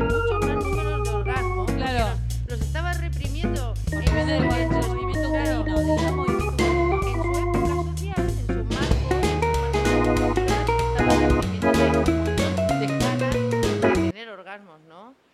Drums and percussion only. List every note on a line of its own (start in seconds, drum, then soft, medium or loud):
0.10 kick soft
0.10 open hi-hat soft
0.42 closed hi-hat soft
0.61 open hi-hat soft
0.72 kick soft
0.72 open hi-hat soft
1.05 closed hi-hat medium
1.36 kick soft
1.36 open hi-hat soft
1.67 closed hi-hat soft
1.86 open hi-hat soft
1.98 kick soft
1.98 open hi-hat soft
2.30 closed hi-hat soft
2.50 open hi-hat soft
2.61 kick soft
2.61 open hi-hat soft
2.92 closed hi-hat soft
3.13 open hi-hat soft
3.24 kick soft
3.24 open hi-hat soft
3.56 closed hi-hat medium
3.76 open hi-hat soft
3.87 kick soft
3.87 open hi-hat soft
4.07 kick medium
4.07 ride medium
4.50 kick soft
4.50 open hi-hat soft
4.82 closed hi-hat soft
5.13 kick soft
5.13 open hi-hat soft
5.45 closed hi-hat medium
5.76 kick soft
5.76 open hi-hat soft
5.96 snare medium
6.08 closed hi-hat medium
6.28 open hi-hat soft
6.39 kick soft
6.39 open hi-hat soft
6.58 snare medium
6.58 ride medium
7.02 kick soft
7.02 open hi-hat soft
7.34 closed hi-hat soft
7.53 open hi-hat soft
7.65 kick soft
7.65 open hi-hat soft
7.97 closed hi-hat soft
8.16 open hi-hat soft
8.28 kick soft
8.28 open hi-hat soft
8.70 snare medium
8.81 snare medium
8.91 kick medium
8.91 crash medium
9.11 ride soft
9.22 kick soft
9.22 snare medium
9.22 hi-hat pedal medium
9.22 ride medium
9.42 ride soft
9.54 kick soft
9.54 ride medium
9.73 snare soft
9.73 ride soft
9.85 kick soft
9.85 snare medium
9.85 hi-hat pedal soft
9.85 ride medium
10.04 ride soft
10.16 kick soft
10.16 ride medium
10.36 ride soft
10.48 kick soft
10.48 snare medium
10.48 hi-hat pedal soft
10.48 ride medium
10.67 ride soft
10.79 kick soft
10.79 ride medium
10.98 kick soft
10.98 ride soft
11.10 kick soft
11.10 snare medium
11.10 hi-hat pedal medium
11.10 ride medium
11.30 kick soft
11.30 ride soft
11.42 kick soft
11.42 ride medium
11.62 ride soft
11.74 kick soft
11.74 snare medium
11.74 hi-hat pedal medium
11.74 ride medium
11.94 ride soft
12.06 kick soft
12.06 ride medium
12.25 ride soft
12.37 kick soft
12.37 snare medium
12.37 hi-hat pedal medium
12.37 ride medium
12.57 ride soft
12.69 kick soft
12.69 ride medium
12.88 ride soft
13.00 kick soft
13.00 snare medium
13.00 hi-hat pedal medium
13.00 ride medium
13.19 ride soft
13.32 kick soft
13.32 ride medium
13.51 ride soft
13.63 kick soft
13.63 snare medium
13.63 hi-hat pedal medium
13.63 ride medium
13.82 ride soft
13.95 kick soft
13.95 ride medium